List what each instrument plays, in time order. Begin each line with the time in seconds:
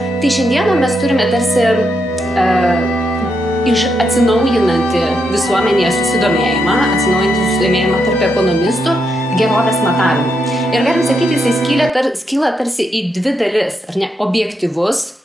Already playing: cello F#2, viola B3
0.00 violin B4 E5
1.10 viola B3, violin D#5
2.19 cello E2, violin G4 E5
2.73 violin G4
3.28 viola A3, violin A4 F#5
3.83 violin B4
4.36 viola B3, violin G4 G5
4.91 viola C4
5.44 cello D2, viola B3, violin F#4 B5
6.52 viola D4, violin F#4
7.05 viola A3
7.60 viola B3, violin B4
8.15 violin G5
8.67 cello C3, violin A5
9.22 viola B3, violin E4
9.75 cello C3
10.27 viola B3, violin E4
10.80 cello C3, violin G5
11.36 viola B3, violin E4